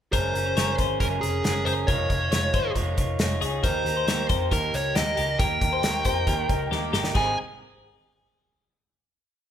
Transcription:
0.11 F#1 F#3 G#3 C#4 G#4 A#4 C5, kick, closed hi-hat
0.34 F#1 C#4 G#4 A#4, closed hi-hat
0.46 C5
0.55 F#1 G#3 C#4 G#4 A#4 C#5, snare, closed hi-hat
0.77 G#1 C#4 G#4 A#4 C5, kick, closed hi-hat
0.99 F#1 F#3 G#3 C#4 G#4 A#4, kick, closed hi-hat
1.20 F1 C#4 G#4 A#4, closed hi-hat
1.43 F#1 G#3 C#4 G#4 A#4, snare, closed hi-hat
1.65 F#1 C#4 G#4 A#4 C5, closed hi-hat
1.87 F1 F3 G#3 D#4 F4 A#4 C#5, kick, closed hi-hat
2.09 F1 D#4 F4 C#5, kick, closed hi-hat
2.21 C5
2.31 F1 G#3 D#4 F4 C#5, snare, closed hi-hat
2.53 G1 D#4 F4 C5 C#5, kick, closed hi-hat
2.75 F1 F3 G#3 D#4 F4 A#4 C#5, kick, closed hi-hat
2.97 F1 D#4 F4 C#5, kick, closed hi-hat
3.19 F1 G#3 D#4 F4 G#4 C#5, snare, closed hi-hat
3.41 C#2 D#4 F4 G#4 C#5, closed hi-hat
3.63 D#2 D#3 A#3 D#4 G4 A#4 C5, kick, closed hi-hat
3.85 D#2 D#4 G4 A#4, closed hi-hat
3.97 C5
4.07 D#2 A#3 D#4 G4 A#4 C#5, snare, closed hi-hat
4.29 F2 D#4 G4 A#4 C5, kick, closed hi-hat
4.51 D#2 D#3 A#3 D#4 G4 A#4, kick, closed hi-hat
4.73 C#2 D#4 G4 A#4 C#5, closed hi-hat
4.94 D#2 A#3 D#4 G4 A#4 D#5, snare, closed hi-hat
5.17 C#2 D#4 G4 A#4, closed hi-hat
5.39 D#2 D#3 A#3 D#4 G4 A#4 G5, kick, closed hi-hat
5.61 D#2 D#4 G4 A#4, kick, closed hi-hat
5.73 C5
5.83 D#2 A#3 D#4 G4 A#4 C#5, snare, closed hi-hat
6.05 F2 D#4 G4 A#4 C5, kick, closed hi-hat
6.27 D#2 D#3 A#3 D#4 G4 A#4, kick, closed hi-hat
6.49 C#2 D#4 G4 A#4, kick, closed hi-hat
6.71 D#2 A#3 D#4 G4 A#4, snare
6.92 G1 D#4 G4 A#4, snare
7.04 snare
7.14 G#1 G#2 D#3 G#3 C4 D#4 G#4 G#5, kick, crash

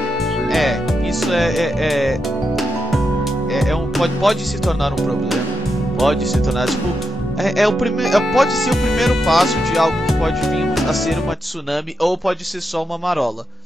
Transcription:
Already playing: A3 B3 D4 F#4 A4 B4
0.20 A1, open hi-hat
0.54 B1 B2 A3 D4 F#4 B4, closed hi-hat
0.88 B1 D4, kick, closed hi-hat
1.22 snare, closed hi-hat
1.39 A1
1.56 closed hi-hat
1.74 B1
1.90 closed hi-hat
2.08 D2
2.24 A3 D4 F#4 B4 E5, closed hi-hat
2.42 B1 F#5
2.58 A5, snare, closed hi-hat
2.76 B5
2.92 C#2 C#3 F#3 G#3 C#4 F#4 B4 B5, kick, open hi-hat
3.27 closed hi-hat
3.61 C#2, kick, closed hi-hat
3.95 C#3, snare, clap, closed hi-hat
4.29 closed hi-hat
4.46 C#2
4.63 kick, closed hi-hat
4.80 C#2
4.97 C#3 G#3 C#4 F#4 B4, closed hi-hat
5.31 snare, clap, closed hi-hat
5.66 B1 C#3, open hi-hat
5.99 C#2 G#3 C#4 F#4 B4, closed hi-hat
6.34 C#2, kick, closed hi-hat
6.51 closed hi-hat
6.68 snare, clap, closed hi-hat
6.85 C#2
7.02 closed hi-hat
7.19 B1
7.69 F#3 C#4 F#4 B4
8.04 A4 F#5
8.38 G#5
8.71 D2 D3 A3 B3 D4 F#4 B4, kick, closed hi-hat, crash
9.06 D2, kick, closed hi-hat
9.24 closed hi-hat
9.40 A4, snare, clap, closed hi-hat, tambourine
9.57 B1
9.75 closed hi-hat
9.91 A1
10.09 D2 F#4, kick, closed hi-hat
10.42 D2 A3 D4 F#4 C#5, clap, closed hi-hat
10.76 C#2 E4, snare, clap, closed hi-hat, tambourine
11.11 C#2 D4, open hi-hat

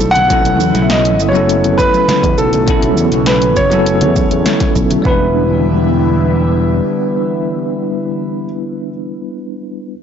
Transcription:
Already playing: A3 E4
0.00 B1 C#3 F#3 B3, shaker
0.11 F#5
0.15 closed hi-hat, low conga, shaker
0.28 F#3 B3 C#4 E4 A4, kick, closed hi-hat, high conga, shaker
0.45 B1, closed hi-hat, shaker
0.60 E2, shaker
0.75 B1, snare, closed hi-hat, high conga, shaker
0.82 E5
0.90 D#5, snare, closed hi-hat, shaker
1.05 closed hi-hat, shaker
1.19 F#1 D#5, shaker
1.29 F#3 C#5
1.33 B3 C#4 E4 A4, high conga, shaker
1.49 closed hi-hat, shaker
1.64 closed hi-hat, low conga, shaker
1.78 B4, kick, high conga, shaker
1.94 muted conga, shaker
2.08 snare, closed hi-hat, low conga, shaker
2.23 E2, kick, closed hi-hat, high conga, shaker
2.38 B1 C#4 A4, shaker
2.53 closed hi-hat, muted conga, low conga, shaker
2.66 F#3 B3 C#4 E4 A4, kick, closed hi-hat, high conga, shaker
2.82 B1, closed hi-hat, muted conga, shaker
2.97 E2, shaker
3.12 B1, closed hi-hat, muted conga, high conga, shaker
3.26 B4, snare, closed hi-hat, shaker
3.42 closed hi-hat, shaker
3.56 F#1 C#5, kick, shaker
3.70 F#3 B3 C#4 E4, closed hi-hat, high conga, shaker
3.74 A4
3.86 closed hi-hat, shaker
4.01 E2, closed hi-hat, low conga, shaker
4.16 kick, high conga, shaker
4.31 E2, closed hi-hat, shaker
4.46 snare, closed hi-hat, low conga, shaker
4.60 kick, snare, closed hi-hat, high conga, shaker
4.76 B1, kick, shaker
4.90 closed hi-hat, low conga, shaker
5.02 E1 D3 E3 G3 B3 D4 E4, kick
5.06 E4 B4

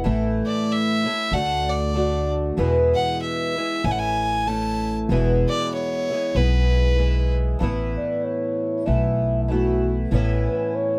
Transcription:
0.04 A1 A2 E3 A3 E4
0.46 D5
0.72 E5
1.04 A3 C#4 E4
1.32 D2 D3 A3 D4 F#4 F#5
1.70 D5
1.94 D3 A3 D4 F#4
2.57 E2 B2 E3 G#3 B3 E4
2.95 F#5
3.22 E5
3.56 E3 G#3 B3 E4
3.84 A1 E3 A3 C#4 E4 G#5
3.91 F#5
3.99 G#5
4.46 E3 A3 C#4 E4 A5
5.09 E1 E2 B2 E3 G#3 B3 E4
5.49 D5
5.74 C#5
6.10 E3 G#3 B3 E4
6.34 B1 E3 G#3 B3 E4 B4
6.96 E3 G#3 B3 E4
7.59 A1 A2 E3 B3
7.63 E4
7.98 D5
8.24 C#5
8.86 B1 E3 A3 B3 E4 E5
9.44 E5
9.48 E3 A3 B3 E4 F#4
10.11 A1 A2 E3 B3 C#4
10.15 E4
10.49 B4
10.77 C#5

